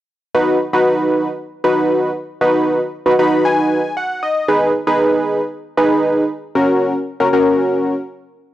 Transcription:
0.35 D#4 F#4 B4
0.73 D#4 F#4 B4
1.64 D#4 F#4 B4
2.41 D#4 F#4 B4
3.06 D#4 F#4 B4
3.19 D#4 F#4 B4 B5
3.45 G#5
3.97 F#5
4.23 D#5
4.48 D#4 G#4 B4
4.87 D#4 G#4 B4
5.77 D#4 G#4 B4
6.55 C#4 F#4 A#4
7.20 C#4 F#4 A#4
7.33 C#4 F#4 A#4

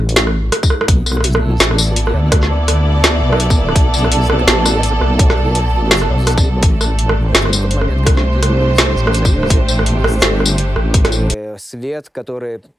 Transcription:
Already playing: A1
0.09 closed hi-hat
0.16 snare, closed hi-hat
0.27 cross-stick
0.52 cross-stick, closed hi-hat
0.63 kick, tambourine
0.70 cross-stick
0.81 cross-stick
0.88 B1 B3, kick, closed hi-hat
1.03 E4, cross-stick, tambourine
1.12 cross-stick
1.17 cross-stick
1.21 cross-stick, closed hi-hat
1.35 cross-stick
1.40 A4
1.60 A1, snare, closed hi-hat
1.71 D5, cross-stick
1.78 tambourine
1.96 closed hi-hat
2.07 cross-stick
2.14 D2
2.32 kick, cross-stick, closed hi-hat
2.43 snare
2.68 cross-stick, closed hi-hat
3.04 cross-stick, snare, closed hi-hat
3.22 B1
3.33 cross-stick
3.40 closed hi-hat
3.50 kick, tambourine
3.69 cross-stick
3.76 B1, kick, closed hi-hat
3.94 tambourine
4.04 cross-stick
4.12 closed hi-hat
4.30 cross-stick
4.47 A1, snare, closed hi-hat
4.65 cross-stick, tambourine
4.83 closed hi-hat
5.01 B1, cross-stick
5.19 kick, closed hi-hat
5.30 cross-stick, snare
5.55 closed hi-hat
5.91 snare, closed hi-hat
6.02 cross-stick
6.09 B1
6.27 cross-stick, closed hi-hat
6.38 kick, tambourine
6.63 A1 A3, kick, closed hi-hat
6.81 G4, cross-stick, tambourine
6.88 D4
6.99 closed hi-hat
7.09 cross-stick
7.27 C5
7.35 G1, snare, closed hi-hat
7.45 cross-stick
7.53 tambourine
7.71 closed hi-hat
7.81 cross-stick
7.89 C2
8.06 kick, cross-stick, closed hi-hat
8.17 snare
8.43 cross-stick, closed hi-hat
8.78 cross-stick, snare, closed hi-hat
8.96 A1
9.07 cross-stick
9.14 closed hi-hat
9.25 kick, tambourine
9.43 cross-stick
9.50 A1, kick, closed hi-hat
9.68 tambourine
9.79 cross-stick
9.86 closed hi-hat
10.04 cross-stick
10.22 G1, snare, closed hi-hat
10.40 cross-stick
10.46 tambourine
10.58 closed hi-hat
10.76 A1, cross-stick
10.94 kick, closed hi-hat
11.05 cross-stick, snare, closed hi-hat
11.12 tambourine
11.30 A1, closed hi-hat

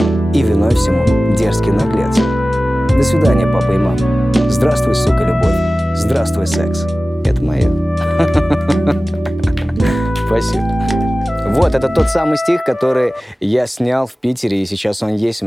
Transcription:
Already playing: E2 B2 E3 G3 D4 E4 B4 D5 F#5
0.00 E4 F#4 A4
0.35 closed hi-hat
0.70 E1, kick, closed hi-hat
0.75 C5
1.05 A1 G3 A3 C4 E4, kick, closed hi-hat
1.09 G4 A4
1.43 closed hi-hat
1.47 B4
1.79 C2, closed hi-hat
1.84 A4
2.14 A3 C4 E4 G4, snare, closed hi-hat
2.19 B4
2.53 closed hi-hat
2.89 F#1 C5, kick, closed hi-hat
3.24 B1 D3 A3 B3 D4 D5, kick, closed hi-hat
3.28 F#4 B4
3.61 closed hi-hat
3.98 B1 C#5, closed hi-hat
4.33 A3 B3 D4 F#4 D5, snare, closed hi-hat
4.38 D5
4.71 F#5, closed hi-hat
5.07 B1 E5 B5, kick, closed hi-hat
5.42 E2 G3 D4 E4 F#4, kick, closed hi-hat, crash
5.48 B4
5.79 closed hi-hat
6.16 E5, closed hi-hat
6.46 C#5
6.51 G3 D4 E4 F#4 D5, finger snap, closed hi-hat
6.56 D5
6.88 closed hi-hat
7.25 B1, kick, closed hi-hat
7.60 E2 G3 D4 E4 F#4 D5, kick, closed hi-hat
7.65 D5
7.97 closed hi-hat
8.34 kick, closed hi-hat
8.69 F#3 D4 E4 F#4, finger snap, closed hi-hat
8.73 G3 D5
9.07 closed hi-hat
9.43 E1, kick, closed hi-hat
9.77 A1 A3 B3 E4 G4 B4, kick, closed hi-hat
9.82 C4 B4
10.16 closed hi-hat
10.53 G5, closed hi-hat
10.88 A3 C4 E4, finger snap, closed hi-hat
10.92 G4 C5
11.26 E5, closed hi-hat
11.62 F#1 E5, kick, closed hi-hat
11.98 kick, snare
12.73 D5
13.09 D5

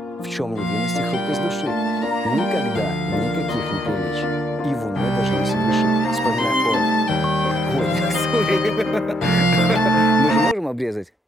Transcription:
Already playing: A#2 A#3 C4 C#4 F4
0.19 F3
0.58 A#2 F3 F5
0.94 A#3 D4 F4
1.14 G3 G5
1.31 A#3 D4 F4
1.66 A3 A#3 D4 F4 A5
2.02 A#3 D4 F4 A#5
2.38 G3 A#3 D4 F4 G5
2.75 D2 F3 F5
3.12 A#3 D4 F4
3.48 D#3 A#3 D4 F4 D#5
3.85 D3 A#3 D4 F4 D5
4.22 A#3 D4 F4
4.59 A#3 D4 F4
4.96 C2 G3 G5
5.32 G3 D#4 C5
5.50 A3 A5
5.68 G3 D#4 C5
6.04 G3 A#3 D#4 C5 A#5
6.38 G3 C4 D#4 C5 C6
6.73 G3 A3 D#4 C5 A5
7.08 D#2 G3 G5
7.44 G3 D#4 C5
7.78 F3 G3 D#4 C5 F5
8.13 D#3 G3 D#4 C5 D#5
8.50 G3 D#4 C5
8.86 G3 D#4 C5
9.21 C2 F3 F5
9.57 A3 D#4 C5
9.75 A3 A5
9.93 A3 D#4 C5
10.28 A3 A#3 D#4 C5 A#5

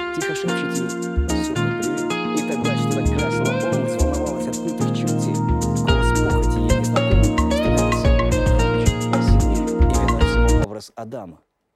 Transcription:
Already playing: F4
0.21 G4, shaker
0.36 shaker
0.45 F3 A#3 C#4 F4, shaker
0.49 A#4
0.75 shaker
0.89 shaker
1.02 shaker
1.16 udu
1.28 F3 A#3 C#4 D#4 G#4, shaker
1.44 shaker
1.55 A#2 D#3 G#3 A#3 C#4 F4, shaker
1.71 F4
1.83 D#4, shaker
1.97 F4, shaker
2.10 F3 G#4, shaker
2.25 A#3
2.37 A#3, shaker
2.51 A#3, shaker
2.61 A#2 D#3 G#3 A#3 C#4 G#4, shaker
2.65 G#4
2.78 F4
2.91 D#4, shaker
3.04 A#3, udu, shaker
3.18 A#4, shaker
3.33 F4
3.44 A#2 D#3 G#3 A#3 C#4 F4 C5, shaker
3.60 A#3, shaker
3.71 A#2 D#3 G#3 A#3 C4 G4, shaker
3.87 F4
3.99 D#4, udu, shaker
4.13 F4, shaker
4.26 F3, shaker
4.40 A#3
4.53 A#3, shaker
4.67 A#3, shaker
4.79 A#2 D#3 G#3 A#3 C4 G#4, shaker
4.94 F4
5.06 A#2 D#3 G#3 C4 D#4 A#4, shaker
5.21 A#3, shaker
5.34 A#4, shaker
5.49 F4, udu
5.61 A#2 D#3 G#3 A#3 C4 G#4, shaker
5.75 A#3, shaker
5.88 A#1 F3 A#3 C#4 G#4 A#4, kick, shaker
6.02 F4
6.15 D#4, shaker
6.30 A#1 F4, kick, shaker
6.42 F3, shaker
6.56 A#3
6.69 A#2 A#3 C5, shaker
6.83 A#3, shaker
6.94 F3 A#3 C#4 C#5, snare, shaker
6.98 A#4
7.11 G#1 F4
7.24 D#4, shaker
7.37 A#3, udu, low woodblock, shaker
7.50 A#4 D#5, shaker
7.65 A#1 F4
7.77 F3 A#3 C#4 G#4, shaker
7.92 A#3, low woodblock, shaker
8.04 A#1 F3 A#3 C#4 G#4 C#5, kick, shaker
8.19 F4, low woodblock
8.32 D#4 C5, kick, shaker
8.46 A#1 F4, kick, shaker
8.59 F3 A#4, shaker
8.74 A#3
8.86 A#2 A#3 G#4, shaker
9.01 A#3, shaker
9.11 F3 A#3 C#4 A#4, snare, shaker
9.27 G#1 F4
9.40 D#4, kick, shaker
9.55 A#3, shaker
9.67 A#4, shaker
9.79 A#1 F4, udu
9.93 F3 A#3 C#4 G#4, shaker
10.08 A#3, low woodblock, shaker
10.19 A#1 F3 A#3 C#4 D#4 G#4 A#4, kick, shaker
10.36 F4
10.49 D#4, shaker

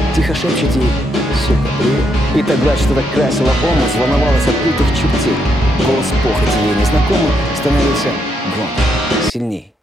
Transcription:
Already playing: G#4 G#5
0.00 D#2 A#2 D#3
0.14 D#1 D#2 A#2, kick, open hi-hat
0.33 D#1 D#2 A#2 D#3
0.48 D#1 D#2 A#2, snare, open hi-hat
0.65 D#1 D#2 A#2, kick
0.80 C#2 C#3 G#3 C#4, kick, open hi-hat
0.98 C#2 C#3 G#3
1.13 C#2 C#3 G#3, snare, open hi-hat
1.18 G#4
1.30 C#3 G#3 A#3 C#4 A#4, kick
1.47 C#2 C#3 G#3, kick, open hi-hat
1.65 C#2 C#3 G#3 C#4
1.80 C#2 C#3 G#3 G#4, snare, open hi-hat
1.97 C#2 C#3 G#3, kick
2.14 C#2 C#3 F3 G#3 C#4 F4, kick, open hi-hat
2.30 C#2 C#3 G#3
2.45 C#2 C#3 G#3, snare, open hi-hat
2.62 C#3 G#3 C#4, kick
2.79 C#2 C#3 G#3, kick, snare
2.95 C#2 C#3 G#3 C#4
3.13 C#2 C#3 G#3, snare
3.29 C#2 C#3 G#3, snare
3.44 B1 B2 F#3 B3 F5, kick, crash
3.49 F4
3.62 B1 B2 F#3 B3 D#4 D#5
3.71 kick
3.77 B1 B2 F#3 B3 F#4 F#5, snare, crash
3.94 B1 B2 F#3 B3
4.02 D#4 D#5
4.11 B1 B2 F#3 B3, kick, crash
4.26 B1 B2 F#3 B3 C#4 C#5, kick
4.44 B1 B2 F#3 B3 B4, snare, crash
4.62 F1 B2 F#3 B3
4.77 F#1 F#2 C#3 F#3 A#3 A#4, kick, crash
4.95 F#1 F#2 C#3 F#3
5.04 kick
5.12 F#1 F#2 C#3 F#3, snare, crash
5.28 F#1 F#2 C#3 F#3
5.45 F#1 F#2 C#3 F#3, kick, crash
5.61 F#1 F#2 C#3 F#3, kick
5.77 F#1 F#2 C#3 F#3, snare, crash
5.94 F#1 F#2 C#3 F#3
6.11 G#1 G#2 D#3 G#3 F4 F5, kick, crash
6.28 G#1 G#2 D#3 G#3 D#4 D#5
6.37 kick
6.43 G#1 G#2 D#3 G#3, snare, crash
6.47 F#4 F#5
6.61 G#1 G#2 D#3 G#3
6.71 G#4 G#5
6.78 G#1 G#2 D#3 G#3 F#4 F#5, kick, crash
6.95 G#1 G#2 D#3 G#3, kick
7.04 F4 F5
7.11 G#1 G#2 D#3 G#3 D#4 D#5, snare, crash
7.28 A#1 A#2 F3 A#3 C#4 C#5, kick
7.44 A#1 A#2 F3 A#3, crash
7.61 A#1 A#2 F3 A#3
7.70 kick
7.77 A#1 A#2 F3 A#3, snare, crash
7.94 A#1 A#2 F3 A#3
8.10 A#2 F3 A#3
8.27 A#2 F3 A#3
8.44 A#2 F3 A#3
8.61 A#2 F3 A#3
8.77 D#1 D#2 A#2 D#3 F#3 A#3 A#4, kick, crash
8.82 D#4
8.94 D#1 A#3 A#4, crash
9.10 D#1, snare, crash
9.26 D#4

